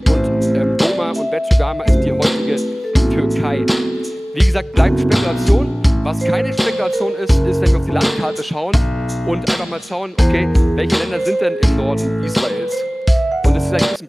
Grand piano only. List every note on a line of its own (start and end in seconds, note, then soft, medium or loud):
0.07 0.70 A1 loud
1.88 2.19 F#1 medium
2.96 3.59 A1 loud
4.77 5.09 F#1 medium
5.12 5.44 B1 medium
5.48 5.80 A#1 medium
5.85 6.49 A1 loud
7.30 7.82 F#1 medium
7.89 8.00 F#1 medium
8.74 9.38 B1 loud
10.19 10.50 E2 loud
10.56 10.87 E2 medium
11.63 12.27 A1 loud
13.45 13.76 F#1 medium